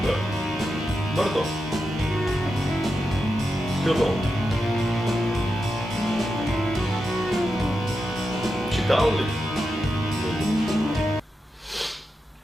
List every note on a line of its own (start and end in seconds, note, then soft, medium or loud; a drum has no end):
0.00 0.23 D#2 medium
0.00 1.97 D#3 medium
0.00 1.40 F#3 loud
0.00 1.98 A#3 medium
0.00 kick loud
0.00 closed hi-hat medium
0.05 1.97 D#4 medium
0.31 0.51 D#2 medium
0.31 closed hi-hat medium
0.59 0.79 D#2 loud
0.59 snare medium
0.59 closed hi-hat medium
0.88 1.07 D#2 medium
0.88 kick medium
0.88 closed hi-hat medium
1.15 1.35 D#2 medium
1.15 closed hi-hat loud
1.43 1.62 D#2 medium
1.43 closed hi-hat medium
1.71 1.91 D#2 medium
1.71 snare loud
1.71 closed hi-hat loud
1.99 2.19 D#2 medium
1.99 2.27 D#3 medium
1.99 2.26 A#3 medium
1.99 2.25 D#4 medium
1.99 kick medium
1.99 closed hi-hat medium
2.10 2.49 F#4 loud
2.26 2.47 F#1 medium
2.26 4.21 F#2 medium
2.26 4.22 C#3 medium
2.26 4.21 F#3 medium
2.26 kick loud
2.26 closed hi-hat loud
2.48 2.69 B3 medium
2.55 2.74 F#1 medium
2.55 closed hi-hat medium
2.68 2.87 E4 medium
2.83 3.22 F#1 medium
2.83 3.05 B3 medium
2.83 snare loud
2.83 closed hi-hat medium
3.03 3.23 F#3 medium
3.11 kick medium
3.11 closed hi-hat medium
3.22 3.42 A3 medium
3.38 3.58 F#1 medium
3.38 3.58 F#3 loud
3.38 closed hi-hat medium
3.59 3.77 B2 medium
3.67 3.87 F#1 medium
3.67 closed hi-hat medium
3.77 3.97 E3 medium
3.82 snare soft
3.95 4.15 F#1 medium
3.95 4.13 B2 medium
3.95 snare loud
3.95 closed hi-hat medium
4.22 4.43 A1 medium
4.22 4.51 F#2 medium
4.22 4.50 C#3 medium
4.22 4.49 F#3 medium
4.22 kick medium
4.22 closed hi-hat medium
4.33 4.54 A2 medium
4.50 4.71 A#1 medium
4.50 6.45 A#2 medium
4.50 5.61 A#2 loud
4.50 6.46 F3 medium
4.50 6.45 A#3 loud
4.50 kick loud
4.50 closed hi-hat medium
4.78 4.99 A#1 medium
4.78 closed hi-hat medium
5.07 5.26 A#1 medium
5.07 snare loud
5.07 closed hi-hat medium
5.35 5.54 A#1 medium
5.35 kick medium
5.35 closed hi-hat medium
5.63 5.83 A#1 medium
5.63 closed hi-hat medium
5.90 6.11 A#1 medium
5.90 6.22 A3 medium
5.90 closed hi-hat medium
6.05 snare soft
6.19 6.39 A#1 medium
6.19 6.33 A#3 medium
6.19 snare loud
6.19 closed hi-hat medium
6.35 6.50 D4 medium
6.46 6.66 A#1 medium
6.46 6.73 A#2 medium
6.46 6.74 F3 medium
6.46 6.73 A#3 medium
6.46 6.77 E4 medium
6.46 kick medium
6.46 closed hi-hat medium
6.73 6.95 B1 medium
6.73 8.69 B2 medium
6.73 8.72 F#3 loud
6.73 8.69 B3 loud
6.73 6.89 F#4 medium
6.73 kick loud
6.73 crash medium
6.90 7.03 A4 medium
7.03 7.22 B1 medium
7.03 7.58 F#4 loud
7.03 closed hi-hat medium
7.31 7.70 B1 loud
7.31 snare loud
7.31 closed hi-hat medium
7.60 kick medium
7.60 closed hi-hat medium
7.87 8.07 B1 medium
7.87 closed hi-hat loud
8.15 8.35 B1 medium
8.15 closed hi-hat medium
8.30 snare soft
8.43 8.62 B1 medium
8.43 snare loud
8.43 closed hi-hat medium
8.71 8.91 B1 loud
8.71 8.99 B2 medium
8.71 9.00 F#3 medium
8.71 8.97 B3 medium
8.71 kick medium
8.71 closed hi-hat medium
8.99 9.19 D#2 medium
8.99 10.94 D#3 medium
8.99 10.94 A#3 medium
8.99 10.93 D#4 medium
8.99 kick loud
8.99 closed hi-hat medium
9.27 9.46 D#2 medium
9.27 closed hi-hat medium
9.54 9.74 D#2 loud
9.54 snare medium
9.54 closed hi-hat medium
9.84 10.03 D#2 medium
9.84 kick medium
9.84 closed hi-hat medium
10.11 10.30 D#2 medium
10.11 closed hi-hat medium
10.39 10.58 D#2 medium
10.39 10.67 A3 loud
10.39 closed hi-hat medium
10.55 snare soft
10.68 10.87 D#2 medium
10.68 10.83 A3 medium
10.68 snare loud
10.68 closed hi-hat medium
10.82 10.95 D4 loud
10.94 11.15 D#2 medium
10.94 11.20 D#3 medium
10.94 11.20 A#3 medium
10.94 11.20 D#4 medium
10.94 kick medium
10.94 closed hi-hat medium